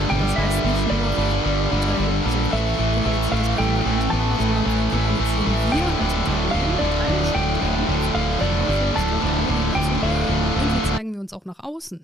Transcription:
Already playing: G3 D4 F4 A#4
0.10 G1 G2 D3 G3 G5
0.36 G1 G2 D3 G3 E5
0.63 G1 G2 D3 G3
0.90 G1 G2 D3 G3 D5
1.17 G1 G2 D3 G3
1.43 G1 G2 D3 G3
1.70 G1 G2 D3 G3
1.97 G1 G2 D3 G3
2.25 A#1 G2 D3 G3
2.50 A1 A2 E3 A3 C#4 A4 E5
2.78 A1 A2 E3 A3
3.05 A1 A2 E3 A3
3.31 A1 A2 E3 A3 F5
3.58 A1 A2 E3 A3 G5
3.85 A1 A2 E3 A3
4.10 A1 A2 E3 A3 A5
4.38 A1 A2 E3 A3
4.65 A1 A2 E3 A3
4.92 A1 A2 E3 A3
5.19 A1 A2 E3 A3
5.46 A1 A2 E3 A3
5.72 D1 D2 A2 D3 F3 D4 G5
6.00 D1 D2 A2 D3
6.25 D1 D2 A2 D3
6.51 D1 D2 A2 D3 F5
6.79 D1 D2 A2 D3 D5
7.06 D1 D2 A2 D3
7.33 D1 D2 A2 D3 G5
7.60 D1 D2 A2 D3
7.87 D1 D2 A2 D3
8.14 D1 D2 A2 D3 F5
8.40 F1 D2 A2 D3 D5
8.67 G1 G2 D3 G3 G4 D5
8.93 D1 D2 A2 D3 F3 A3 F4 A5
9.20 D1 D2 A2 D3
9.47 D1 D2 A2 D3
9.74 D1 D2 A2 D3 G5
10.01 D1 D2 A2 D3 F5
10.28 D1 D2 A2 D3
10.55 D1 D2 A2 D3
10.82 D1 D2 A2 D3

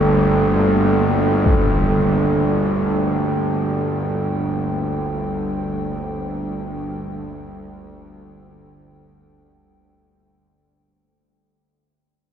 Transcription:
Already playing: G1 D2 G3 A#3 D4 A4 G5
1.46 impact

